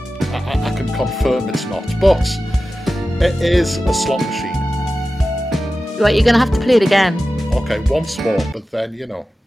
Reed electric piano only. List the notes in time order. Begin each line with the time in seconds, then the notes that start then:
Already playing: G3 B3 D4 F#4 B4
0.53 G3 A3 D4 E4 A4
1.20 G3 A3 D4 E4 A4
2.87 G3 A#3 D4 F4 A#4
3.54 F#3 A3 C#4 E4 A4
3.85 F#3 A3 C#4 E4 A4
5.52 G3 A#3 D#4 A#4
6.20 F#3 A3 C#4 D4 A4
6.52 F#3 A3 D4 A4